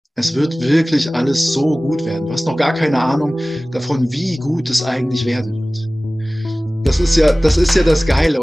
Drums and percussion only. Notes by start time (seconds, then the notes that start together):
6.86 kick, closed hi-hat, crash
7.28 closed hi-hat
7.49 kick, closed hi-hat
7.54 closed hi-hat
7.59 closed hi-hat
7.64 closed hi-hat
7.69 clap, closed hi-hat
7.90 closed hi-hat
8.11 kick, closed hi-hat
8.18 closed hi-hat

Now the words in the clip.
Es wird wirklich alles so gut werden. Du hast noch gar keine Ahnung davon, wie gut es eigentlich werden wird. Das ist ja, das ist ja das Geile.